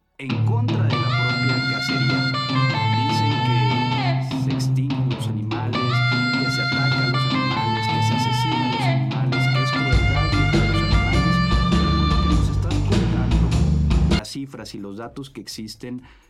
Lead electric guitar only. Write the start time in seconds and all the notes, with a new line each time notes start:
0.93 D5
1.13 F5
2.34 D5
2.56 C5
2.75 A4
2.94 A4
5.75 D5
5.93 F5
7.14 D5
7.35 C5
7.57 A4
7.77 A4
9.33 F5
9.56 D5
9.76 F5
9.96 F5
10.16 D5
10.34 F5
10.54 F5
10.74 D5
10.94 F5
11.15 D5
14.14 F5